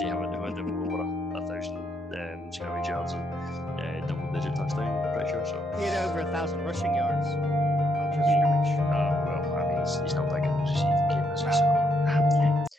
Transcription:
<<
  \new Staff \with { instrumentName = "Harp" } { \time 6/8 \key f \dorian \tempo 4. = 59 << { f''4 g''2~ | g''2~ g''8 aes''8 | r16 ees''4~ ees''16 r16 d''4~ d''16~ | d''2~ d''8 bes''8~ |
bes''2~ bes''8 bes''8~ | \key g \minor bes''2~ bes''8 bes''8 | } \\ { <g' ees''>8 aes'4 ees''8 aes'8 g''8 | c''16 g''16 aes'16 g''16 c''16 g''16 aes'16 g''16 c''16 g''8 g''16 | c''8 bes'16 ees''16 c''16 ees''16 c''8 bes'16 d''16 c''16 d''16 | f''16 g''16 bes'16 g''16 f''16 g''16 bes'16 g''16 f''16 g''8 g''16 |
ees''16 aes''16 bes'16 aes''16 ees''16 aes''16 bes'16 aes''16 ees''16 aes''8 aes''16 | f''16 a''16 bes'16 a''16 f''16 a''16 bes'16 a''16 f''16 a''8 a''16 | } >> }
  \new Staff \with { instrumentName = "Harp" } { \clef bass \time 6/8 \key f \dorian <f, ees'>8 ees'2~ ees'8 | f,8 c8 c'8 c8 d8 c8 | f,8 c'4 f,8 c'4 | g,8 d8 bes8 d8 ees8 d8 |
f,8 c8 bes8 c8 d8 c8 | \key g \minor g,8 d8 bes8 d8 ees8 d8 | }
>>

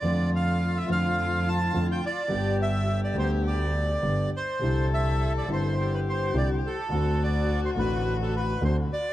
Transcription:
<<
  \new Staff \with { instrumentName = "Bandoneon" } { \time 4/4 \key d \dorian \tempo 4 = 106 d''8 f''8. e''16 f''4 a''8. g''16 d''8~ | d''8 e''8. d''16 c''8 d''4. c''8~ | c''8 e''8. d''16 c''8. b'16 c''8 d''8 a'8~ | a'8 d''8. c''16 b'8. a'16 b'8 c''8 d''8 | }
  \new Staff \with { instrumentName = "Cello" } { \time 4/4 \key d \dorian f'1 | g'4 g'2~ g'8 r8 | a'2 g'2 | fis'1 | }
  \new Staff \with { instrumentName = "Grand piano" } { \clef bass \time 4/4 \key d \dorian <f, d f a c' f'>4. <f, d f a c' f'>4. <f, d f a c' f'>8 r8 | <g,, g, d g b g'>4. <d, d g b g'>4. <g,, g, d g b g'>8 r8 | <c, c d g c' e'>4. <g,, g, d g c' e'>4. <c, c d g c' e'>8 r8 | <d, d a c' fis'>4. <a,, a, d a c' fis'>4. <d, d a c' fis'>8 r8 | }
  \new Staff \with { instrumentName = "Double bass" } { \clef bass \time 4/4 \key d \dorian f,4. f,4. f,8 r8 | g,,4. d,4. g,,8 r8 | c,4. g,,4. c,8 r8 | d,4. a,,4. d,8 r8 | }
>>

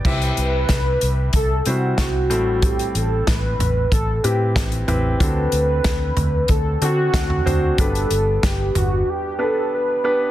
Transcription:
<<
  \new Staff \with { instrumentName = "Soft synth lead" } { \time 4/4 \key c \lydian \tempo 4 = 93 b'2 a'8 fis'4. | g'8 a'8 b'4 a'8 g'4 r8 | b'2 a'8 fis'4. | a'4 g'8 fis'8 g'8 a'8 b'8. r16 | }
  \new Staff \with { instrumentName = "Grand piano" } { \time 4/4 \key c \lydian <c' e' g' e''>4.~ <c' e' g' e''>16 r8. <g c' e' c''>4 <g c' e' a'>8~ | <g c' e' a'>4~ <g c' e' a'>16 r4 r16 <c' e' g' b'>4 <c' e' g' b'>8 | <c' d' fis' a'>4.~ <c' d' fis' a'>16 r8. <c' d' fis' a'>4 <c' d' fis' c''>8 | <b d' g' b'>4.~ <b d' g' b'>16 r8. <b d' g' b'>4 <b d' g' b'>8 | }
  \new Staff \with { instrumentName = "Grand piano" } { \clef bass \time 4/4 \key c \lydian c4. r2 a,8~ | a,4 r2. | d4. r2 r8 | g,4. r2 r8 | }
  \new Staff \with { instrumentName = "Fingered electric bass" } { \clef bass \time 4/4 \key c \lydian c,8 c,8 c,8 c,8 c,8 c8 c,8 a,,8~ | a,,8 a,,8 a,,8 a,,8 a,,8 a,8 a,,8 a,,8 | d,8 d,8 d,8 d,8 d,8 d8 d,8 d,8 | g,,8 g,,8 g,,8 g,,8 r2 | }
  \new DrumStaff \with { instrumentName = "Drums" } \drummode { \time 4/4 <cymc bd>16 hh16 hh8 <hh bd sn>8 hh8 <hh bd>8 hh8 <hh bd sn>8 hh8 | <hh bd>16 hh16 hh8 <hh bd sn>8 <hh tomfh>8 <hh bd>8 hh8 <hh bd sn>16 hh16 <hh tomfh>8 | <hh bd>8 hh8 <hh bd sn>8 <hh tomfh>8 <hh bd>8 hh8 <hh bd sn>16 tomfh16 <hh tomfh>8 | <hh bd>16 hh16 hh8 <hh bd sn>8 <hh tomfh>8 r4 r4 | }
>>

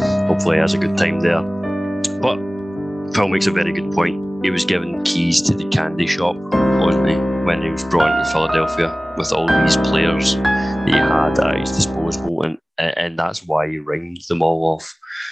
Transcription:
<<
  \new Staff \with { instrumentName = "Grand piano" } { \time 12/8 \key c \minor \tempo 4. = 39 ees''4. d''2. r4. | <c'' c'''>4. <f'' f'''>8 <ees'' ees'''>4 <g'' g'''>4 <aes'' aes'''>8 <g'' g'''>4. | }
  \new Staff \with { instrumentName = "Grand piano" } { \clef bass \time 12/8 \key c \minor g,8 g8 b8 d'8 g8 d8 g8 d8 b8 d'8 g8 d8 | <c, ees g c'>2. <c, ees g c'>4. <c, ees g c'>4. | }
>>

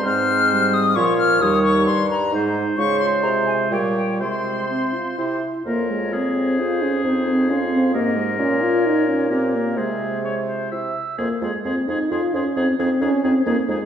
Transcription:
<<
  \new Staff \with { instrumentName = "Flute" } { \time 3/4 \key f \minor \tempo 4 = 131 f'''4. ees'''8 des'''8 f'''8 | ees'''8 des'''8 c'''8 bes''8 r4 | des'''8 c'''8 bes''8 aes''8 g''8 g''8 | c'''2~ c'''8 r8 |
des''2 c''4 | c''4 f''4 ees''4 | des''2. | c''2 c''8 r8 |
c''8 c''8 c''8 c''8 c''8 c''8 | c''8 c''8 c''8 c''8 c''8 c''8 | }
  \new Staff \with { instrumentName = "Oboe" } { \time 3/4 \key f \minor c''2 des''4 | des''4. r8 c''4 | c''2 des''4 | c''2 c''8 r8 |
bes'4 aes'2~ | aes'2 bes'4~ | bes'2 bes'4 | aes'4 des''8 c''8 e''4 |
aes'8 aes'8 aes'8 aes'8 aes'8 aes'8 | aes'8 aes'8 aes'8 aes'8 aes'8 aes'8 | }
  \new Staff \with { instrumentName = "Clarinet" } { \time 3/4 \key f \minor c'2 f'4 | ees'4. r8 ees'4 | f'2 g'4 | f'2 e'8 r8 |
f'4 aes'4 aes'4 | ees'4 f'4 g'4 | f'2 g'4 | f'2 e'8 r8 |
f'8 f'8 f'8 f'8 f'8 f'8 | ees'8 ees'8 ees'8 ees'8 ees'8 ees'8 | }
  \new Staff \with { instrumentName = "French horn" } { \time 3/4 \key f \minor aes4 g4 f4 | g4. r8 aes4 | aes2 g4 | aes4 c'8 f'8 e'4 |
bes8 aes8 c'4 f'8 des'8 | c'8 c'8 des'8 c'8 bes8 aes8 | des'8 f'8 ees'8 des'8 c'8 bes8 | aes2 r4 |
bes8 aes8 c'8 ees'8 f'8 des'8 | c'8 c'8 des'8 c'8 bes8 aes8 | }
  \new Staff \with { instrumentName = "Bassoon" } { \clef bass \time 3/4 \key f \minor aes,2 bes,4 | ees,4 g,4 aes,4 | des4 c4 bes,4 | c4. r8 c8 r8 |
f,2. | f,2 aes,4 | bes,2 bes,4 | c2 c8 r8 |
f,8 f,8 f,8 f,8 f,8 f,8 | f,8 f,8 f,8 f,8 f,8 f,8 | }
>>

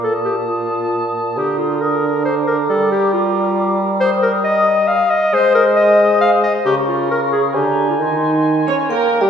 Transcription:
<<
  \new Staff \with { instrumentName = "Flute section" } { \time 3/4 \key g \minor \tempo 4 = 136 ees'''2.~ | ees'''2 d'''4~ | d'''2. | \key aes \major ees'''2.~ |
ees'''2. | des'''2 bes''4 | c'''2 bes''8 r8 | }
  \new Staff \with { instrumentName = "Music box" } { \time 3/4 \key g \minor r2. | r2. | r2. | \key aes \major r2. |
r2. | r2. | r4. des'''8 \tuplet 3/2 { bes''4 g''8 } | }
  \new Staff \with { instrumentName = "Cor anglais" } { \time 3/4 \key g \minor a''2. | bes'2.~ | bes'2. | \key aes \major bes'2~ bes'8 r8 |
c''2. | bes'2 aes''4~ | aes''2 g''8 r8 | }
  \new Staff \with { instrumentName = "Viola section" } { \time 3/4 \key g \minor r2. | r2. | r2. | \key aes \major r2. |
r2. | r2. | r4. des''8 \tuplet 3/2 { bes'4 g'8 } | }
  \new Staff \with { instrumentName = "Clarinet" } { \time 3/4 \key g \minor a'8 g'8 f'4. r8 | g'8 f'8 bes'4 c''8 bes'8 | a'8 g'8 f'4. r8 | \key aes \major c''8 bes'8 ees''4 f''8 ees''8 |
c''8 bes'8 ees''4 f''8 ees''8 | g'8 f'8 bes'8 aes'8 g'8. f'16 | ees'2 r4 | }
  \new Staff \with { instrumentName = "Bassoon" } { \clef bass \time 3/4 \key g \minor bes,2. | d2. | g2.~ | \key aes \major g2~ g8 r8 |
aes2. | des2 d4 | ees4. des'8 \tuplet 3/2 { bes4 g8 } | }
>>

